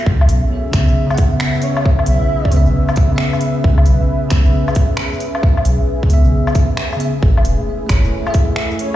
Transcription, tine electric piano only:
X:1
M:4/4
L:1/16
Q:"Swing 16ths" 1/4=134
K:C#m
V:1 name="Tine electric piano"
z6 [C,B,e]3 [C,B,f]6- [C,B,f]- | [C,B,f]6 [C,B,e]4- [C,B,e] [C,B,e]4- [C,B,e]- | [C,B,e]6 [C,B,e]3 z6 z | z6 [C,B,e]4- [C,B,e] z3 [C,B,e] z |
z6 [A,Gc]3 [A,Ge]6- [A,Ge] |]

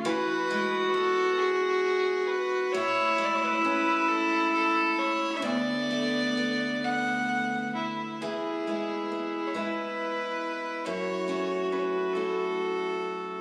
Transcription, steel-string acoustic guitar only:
X:1
M:6/8
L:1/8
Q:3/8=45
K:Emix
V:1 name="Steel-string acoustic guitar"
E, G, B,4 | A,, G, C4 | D,, A, B,4 | [E,E] [G,B,E] B, [G,B,E]3 |
[F,,E] [A,CE] C [A,CE]3 |]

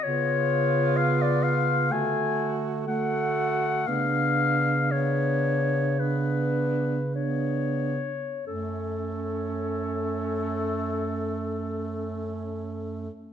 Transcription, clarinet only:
X:1
M:4/4
L:1/16
Q:1/4=55
K:F#m
V:1 name="Clarinet"
c4 ^e d e2 g3 z f4 | ^e4 c4 B4 c4 | A16 |]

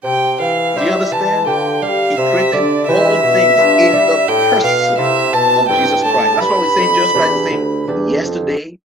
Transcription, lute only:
X:1
M:3/4
L:1/8
Q:1/4=85
K:C
V:1 name="Lute"
z2 [EGc]2 [FGB]2 | z2 [EGc]2 [DFB]2 | z2 [CEA]2 [CEA]2 | z2 [DGd]2 [DGd]2 |]
V:2 name="Lute" clef=bass
C, E, G, E, D, G, | C, D, E, B,, G,, G, | A,, B,, C, B,, G,, A,, | G,, F,, E,, D,, E,, F,, |]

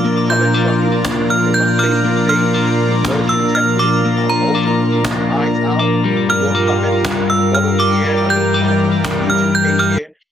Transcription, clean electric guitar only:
X:1
M:4/4
L:1/8
Q:1/4=120
K:Bblyd
V:1 name="Clean electric guitar"
[B,d'] F d'2 B,3 d' | B, F d'2 B,3 d' | B, F d'2 B,3 d' | G, G d'2 G,3 d' |
G, G d'2 G,3 d' |]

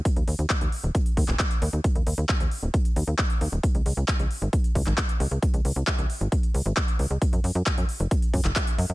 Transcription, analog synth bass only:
X:1
M:4/4
L:1/16
Q:1/4=134
K:Dbmix
V:1 name="Analog synth bass" clef=bass
z E,, E,, E,, z E,, z E,,, z2 E,, E,,, z2 E,, E,, | z E,, E,, E,, z E,, z E,,, z2 E,, E,, z2 E,, E,,, | z D,, D,, D,, z D,, z A,,, z2 D,, A,,, z2 D,, D,, | z D,, D,, D,, z D,, z A,,, z2 D,, A,,, z2 D,, D,, |
z G,, G,, G,, z G,, z G,,, z2 G,, G,,, z2 G,, G,, |]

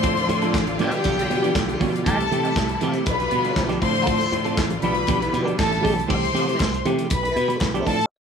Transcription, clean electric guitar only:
X:1
M:4/4
L:1/16
Q:1/4=119
K:Gmix
V:1 name="Clean electric guitar"
[F,CDA] z2 [F,CDA] z2 [F,B,DG] z [F,B,DG] z2 [F,B,DG] z2 [F,B,DG]2 | [E,A,CG] z [E,A,CG] [E,A,CG] z2 [E,A,CG] [E,A,CG] z4 z [F,B,DG] [A,CFA] z | [A,CFA] z2 [A,CFA] z2 [F,B,DG] z [F,B,DG] z2 [F,B,DG] z2 [E,A,^CG] z | [E,A,CG] z [E,A,CG] [E,A,CG] z2 [E,A,CG] [E,A,CG] z4 z [F,B,DG] [F,CDA] z |]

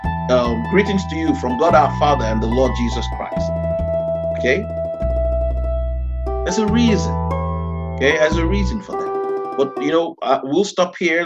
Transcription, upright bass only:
X:1
M:4/4
L:1/8
Q:1/4=73
K:none
V:1 name="Upright bass" clef=bass
E,, E,,3 B,,,4 | E,, E,,3 B,,,4 | E,,4 B,,, z3 |]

